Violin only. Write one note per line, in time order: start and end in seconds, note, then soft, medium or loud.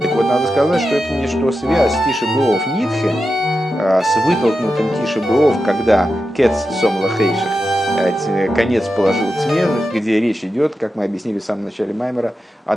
0.00 0.13 F#5 medium
0.12 0.72 G5 loud
0.73 1.29 D#5 loud
1.56 1.66 G5 medium
1.65 1.96 F#5 loud
1.94 2.10 A5 loud
2.09 2.16 A#5 loud
2.14 2.24 A5 medium
2.23 2.38 A#5 loud
2.40 2.54 G5 medium
2.52 2.81 F#5 medium
2.82 3.13 D#5 medium
3.12 3.71 F#5 loud
4.01 4.34 A5 loud
4.32 4.49 G5 loud
4.47 4.64 D#5 medium
4.62 4.78 D5 loud
4.77 4.95 C5 medium
4.93 5.24 D5 loud
5.22 5.53 F#5 medium
5.52 6.10 G5 loud
6.44 6.66 D5 loud
6.66 6.73 G5 medium
6.72 6.87 F#5 loud
6.86 7.03 G5 loud
7.01 7.14 F#5 medium
7.15 7.32 F#5 loud
7.30 8.47 G5 loud
8.77 9.08 D5 medium
9.06 9.22 F#5 loud
9.21 9.51 G5 loud
9.49 9.66 D#5 loud
9.64 9.93 D5 loud
9.93 9.99 C5 medium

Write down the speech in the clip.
Так вот, надо сказать, что это не что связь Тишебуов Нитхе э, с вытолкнутым Тишебуов, когда Кец Сомлахейших– Э, конец положил тьме, где речь идет, как мы объяснили в самом начале Маймера, о